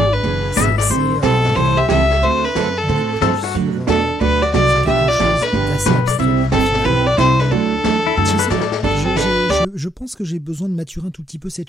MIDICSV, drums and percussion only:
0, 0, Header, 1, 2, 480
1, 0, Start_track
1, 0, Key_signature, 1, "major"
1, 0, Tempo, 330579
1, 1307, Time_signature, 4, 2, 24, 8
1, 14009, End_track
2, 0, Start_track
2, 0, Title_t, "Drums"
2, 345, Note_on_c, 9, 25, 48
2, 828, Note_on_c, 9, 38, 73
2, 828, Note_on_c, 9, 44, 67
2, 973, Note_off_c, 9, 38, 0
2, 973, Note_off_c, 9, 44, 0
2, 1133, Note_on_c, 9, 38, 39
2, 1278, Note_off_c, 9, 38, 0
2, 1308, Note_off_c, 9, 25, 0
2, 1308, Note_on_c, 9, 25, 41
2, 1785, Note_on_c, 9, 38, 63
2, 1785, Note_on_c, 9, 44, 54
2, 1930, Note_off_c, 9, 38, 0
2, 1930, Note_off_c, 9, 44, 0
2, 2093, Note_on_c, 9, 38, 52
2, 2238, Note_off_c, 9, 38, 0
2, 2263, Note_off_c, 9, 25, 0
2, 2263, Note_on_c, 9, 25, 52
2, 2750, Note_on_c, 9, 38, 72
2, 2750, Note_on_c, 9, 44, 59
2, 2895, Note_off_c, 9, 38, 0
2, 2895, Note_off_c, 9, 44, 0
2, 3052, Note_on_c, 9, 38, 40
2, 3197, Note_off_c, 9, 38, 0
2, 3225, Note_off_c, 9, 25, 0
2, 3225, Note_on_c, 9, 25, 50
2, 3704, Note_on_c, 9, 38, 62
2, 3704, Note_on_c, 9, 44, 62
2, 3849, Note_off_c, 9, 38, 0
2, 3849, Note_off_c, 9, 44, 0
2, 4182, Note_off_c, 9, 25, 0
2, 4182, Note_on_c, 9, 25, 52
2, 4665, Note_on_c, 9, 38, 73
2, 4665, Note_on_c, 9, 44, 62
2, 4810, Note_off_c, 9, 38, 0
2, 4810, Note_off_c, 9, 44, 0
2, 4971, Note_on_c, 9, 38, 40
2, 5116, Note_off_c, 9, 38, 0
2, 5145, Note_off_c, 9, 25, 0
2, 5145, Note_on_c, 9, 25, 49
2, 5627, Note_on_c, 9, 38, 69
2, 5627, Note_on_c, 9, 44, 54
2, 5772, Note_off_c, 9, 38, 0
2, 5772, Note_off_c, 9, 44, 0
2, 6108, Note_off_c, 9, 25, 0
2, 6108, Note_on_c, 9, 25, 43
2, 6590, Note_on_c, 9, 38, 73
2, 6590, Note_on_c, 9, 44, 58
2, 6735, Note_off_c, 9, 38, 0
2, 6735, Note_off_c, 9, 44, 0
2, 6899, Note_on_c, 9, 38, 42
2, 7044, Note_off_c, 9, 38, 0
2, 7068, Note_off_c, 9, 25, 0
2, 7068, Note_on_c, 9, 25, 41
2, 7547, Note_on_c, 9, 38, 64
2, 7547, Note_on_c, 9, 44, 45
2, 7692, Note_off_c, 9, 38, 0
2, 7692, Note_off_c, 9, 44, 0
2, 7856, Note_on_c, 9, 38, 40
2, 8001, Note_off_c, 9, 38, 0
2, 8026, Note_off_c, 9, 25, 0
2, 8026, Note_on_c, 9, 25, 43
2, 8509, Note_on_c, 9, 38, 75
2, 8509, Note_on_c, 9, 44, 58
2, 8654, Note_off_c, 9, 38, 0
2, 8654, Note_off_c, 9, 44, 0
2, 8820, Note_on_c, 9, 38, 38
2, 8965, Note_off_c, 9, 38, 0
2, 8991, Note_off_c, 9, 25, 0
2, 8991, Note_on_c, 9, 25, 43
2, 9470, Note_on_c, 9, 38, 63
2, 9470, Note_on_c, 9, 44, 59
2, 9615, Note_off_c, 9, 38, 0
2, 9615, Note_off_c, 9, 44, 0
2, 9777, Note_on_c, 9, 38, 41
2, 9922, Note_off_c, 9, 38, 0
2, 9944, Note_off_c, 9, 25, 0
2, 9944, Note_on_c, 9, 25, 45
2, 10426, Note_on_c, 9, 38, 68
2, 10426, Note_on_c, 9, 44, 58
2, 10571, Note_off_c, 9, 38, 0
2, 10571, Note_off_c, 9, 44, 0
2, 10732, Note_on_c, 9, 38, 37
2, 10878, Note_off_c, 9, 38, 0
2, 10908, Note_off_c, 9, 25, 0
2, 10908, Note_on_c, 9, 25, 45
2, 11383, Note_on_c, 9, 38, 62
2, 11383, Note_on_c, 9, 44, 55
2, 11528, Note_off_c, 9, 38, 0
2, 11528, Note_off_c, 9, 44, 0
2, 12021, Note_on_c, 9, 38, 56
2, 12166, Note_off_c, 9, 38, 0
2, 12180, Note_on_c, 9, 38, 72
2, 12325, Note_off_c, 9, 38, 0
2, 12340, Note_on_c, 9, 38, 70
2, 12340, Note_on_c, 9, 44, 65
2, 12486, Note_off_c, 9, 38, 0
2, 12486, Note_off_c, 9, 44, 0
2, 12500, Note_on_c, 9, 38, 75
2, 12645, Note_off_c, 9, 38, 0
2, 12657, Note_on_c, 9, 38, 84
2, 12802, Note_off_c, 9, 38, 0
2, 12822, Note_off_c, 9, 25, 0
2, 12822, Note_on_c, 9, 25, 42
2, 12822, Note_on_c, 9, 49, 67
2, 12823, Note_on_c, 9, 36, 68
2, 12968, Note_off_c, 9, 49, 0
2, 12969, Note_off_c, 9, 36, 0
2, 13303, Note_on_c, 9, 38, 62
2, 13303, Note_on_c, 9, 44, 50
2, 13449, Note_off_c, 9, 38, 0
2, 13449, Note_off_c, 9, 44, 0
2, 13784, Note_off_c, 9, 25, 0
2, 13784, Note_on_c, 9, 25, 42
2, 14009, Note_off_c, 9, 25, 0
2, 14009, End_track
0, 0, End_of_file